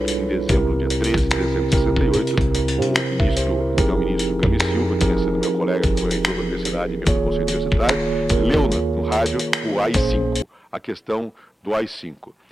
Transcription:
Already playing: 808-style bass B1, tine electric piano G3 D4 E4 F4 G#4 A4 B4 C#5
0.08 closed hi-hat
0.48 808-style bass C2, tine electric piano C3 C4 E4 G4 A#4, kick, closed hi-hat
0.90 closed hi-hat
1.04 closed hi-hat
1.14 808-style bass C2, kick, closed hi-hat
1.30 tine electric piano C3 C4 E4 G4 A#4, finger snap, closed hi-hat
1.72 808-style bass C2, tine electric piano C3 C4 E4 G4 A#4, kick, closed hi-hat
1.96 kick
2.14 808-style bass C3, closed hi-hat
2.27 closed hi-hat
2.38 808-style bass C2, kick, closed hi-hat
2.55 tine electric piano E4 A#4, closed hi-hat
2.68 closed hi-hat
2.79 808-style bass C3, tine electric piano G4 C5, closed hi-hat
2.96 finger snap, closed hi-hat
3.20 808-style bass C2, tine electric piano A#4 E5, kick
3.37 tine electric piano G4 C5, closed hi-hat
3.61 tine electric piano E4 A#4
3.76 808-style bass F1, tine electric piano F3 C4 D#4 G4 G#4 A#4, kick, closed hi-hat
4.19 closed hi-hat
4.43 808-style bass F2, kick
4.59 tine electric piano F3 C4 D#4 G4 G#4 A#4, finger snap, closed hi-hat
5.00 808-style bass F1, tine electric piano F3 C4 D#4 G4 G#4 A#4, kick, closed hi-hat
5.43 closed hi-hat
5.83 808-style bass F1, kick, closed hi-hat
5.97 closed hi-hat
6.11 closed hi-hat
6.25 finger snap, closed hi-hat
6.65 closed hi-hat
7.05 808-style bass D#1, tine electric piano D#3 A#3 F4 G#4 C#5, kick, closed hi-hat
7.48 closed hi-hat
7.72 808-style bass D#1, kick
7.87 tine electric piano D#3 A#3 F4 G#4 C#5, finger snap, closed hi-hat
8.29 808-style bass D#1, tine electric piano D#3 A#3 F4 G#4 A#4, kick, closed hi-hat
8.54 kick
8.72 808-style bass D#2, closed hi-hat
9.12 closed hi-hat
9.26 closed hi-hat
9.39 closed hi-hat
9.53 finger snap, closed hi-hat
9.93 808-style bass A#1, tine electric piano A#2 A#3 C#4 G#4 C5, kick, closed hi-hat
10.36 closed hi-hat

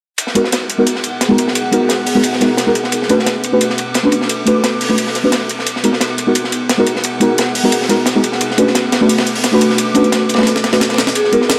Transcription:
0.18 ambient pad B3 G#4 F#5, closed hi-hat, ride
0.27 snare
0.35 synth stab G#3 B3 D#4 F#4 A#4, closed hi-hat, ride
0.44 snare
0.52 snare, closed hi-hat, ride
0.70 closed hi-hat, ride
0.78 synth stab G#3 B3 D#4 F#4 A#4
0.87 closed hi-hat, ride
0.95 snare
1.04 closed hi-hat, ride
1.21 snare, closed hi-hat, ride
1.29 synth stab G#3 B3 D#4 F#4 A#4
1.38 closed hi-hat, ride
1.48 snare
1.55 closed hi-hat, ride
1.71 synth stab G#3 B3 D#4 F#4 A#4, closed hi-hat, ride
1.89 snare, closed hi-hat, ride
2.06 closed hi-hat, open hi-hat
2.15 synth stab G#3 B3 D#4 F#4 A#4
2.23 closed hi-hat, ride
2.33 snare
2.40 synth stab G#3 B3 D#4 F#4 A#4, snare, closed hi-hat, ride
2.57 snare, closed hi-hat, ride
2.66 synth stab G#3 B3 D#4 F#4 A#4
2.75 closed hi-hat, ride
2.84 snare
2.92 ambient pad A4 D6, closed hi-hat, ride
3.02 snare
3.09 synth stab A3 C#4 D4 F#4 B4, closed hi-hat, ride
3.19 snare
3.26 snare, closed hi-hat, ride
3.44 closed hi-hat, ride
3.52 synth stab A3 C#4 D4 F#4 B4
3.61 closed hi-hat, ride
3.70 snare
3.78 closed hi-hat, ride
3.94 snare, closed hi-hat, ride
4.03 synth stab A3 C#4 D4 F#4 B4
4.12 closed hi-hat, ride
4.21 snare
4.29 closed hi-hat, ride
4.45 synth stab A3 C#4 D4 F#4 B4, closed hi-hat, ride
4.64 snare, closed hi-hat, ride
4.81 closed hi-hat, open hi-hat
4.89 synth stab A3 C#4 D4 F#4 B4
4.98 closed hi-hat, ride
5.07 snare
5.15 snare, closed hi-hat, ride
5.24 synth stab A3 C#4 D4 F#4 B4
5.32 snare, closed hi-hat, ride
5.49 closed hi-hat, ride
5.59 snare
5.66 ambient pad B3 G#4 F#5, closed hi-hat, ride
5.76 snare
5.83 synth stab G#3 B3 D#4 F#4 A#4, closed hi-hat, ride
5.93 snare
6.01 snare, closed hi-hat, ride
6.18 closed hi-hat, ride
6.26 synth stab G#3 B3 D#4 F#4 A#4
6.35 closed hi-hat, ride
6.44 snare
6.52 closed hi-hat, ride
6.69 snare, closed hi-hat, ride
6.77 synth stab G#3 B3 D#4 F#4 A#4
6.87 closed hi-hat, ride
6.96 snare
7.04 closed hi-hat, ride
7.20 synth stab G#3 B3 D#4 F#4 A#4, closed hi-hat, ride
7.38 snare, closed hi-hat, ride
7.55 closed hi-hat, open hi-hat
7.64 synth stab G#3 B3 D#4 F#4 A#4
7.72 closed hi-hat, ride
7.82 snare
7.89 synth stab G#3 B3 D#4 F#4 A#4, snare, closed hi-hat, ride
8.06 snare, closed hi-hat, ride
8.15 synth stab G#3 B3 D#4 F#4 A#4
8.24 closed hi-hat, ride
8.32 snare
8.41 ambient pad A4 D6, closed hi-hat, ride
8.51 snare
8.57 synth stab A3 C#4 D4 F#4 B4, closed hi-hat, ride
8.67 snare
8.75 snare, closed hi-hat, ride
8.92 snare, closed hi-hat, ride
9.01 synth stab A3 C#4 D4 F#4 B4
9.09 closed hi-hat, open hi-hat
9.18 snare, ride
9.27 closed hi-hat
9.35 open hi-hat
9.44 snare, closed hi-hat, ride
9.52 synth stab A3 C#4 D4 F#4 B4
9.61 closed hi-hat, ride
9.70 snare
9.78 closed hi-hat, ride
9.94 synth stab A3 C#4 D4 F#4 B4, closed hi-hat, ride
10.04 closed hi-hat
10.12 snare, closed hi-hat, ride
10.29 closed hi-hat, ride
10.34 synth stab A3, snare, ride
10.38 synth stab C#4 D4 F#4 B4, snare, ride
10.42 snare, ride
10.47 snare, closed hi-hat, ride
10.56 snare
10.64 snare, closed hi-hat, ride
10.72 synth stab A3 C#4 D4 F#4 B4, snare, ride
10.80 snare, closed hi-hat, ride
10.89 snare, closed hi-hat, ride
10.94 snare, ride
10.98 snare, closed hi-hat, ride
11.07 snare
11.15 ambient pad B3 G#4 F#5, vibraphone G#4, closed hi-hat, ride
11.24 snare
11.32 synth stab G#3 B3 D#4 F#4 A#4, vibraphone A#4, closed hi-hat, ride
11.41 snare
11.49 snare, closed hi-hat, ride

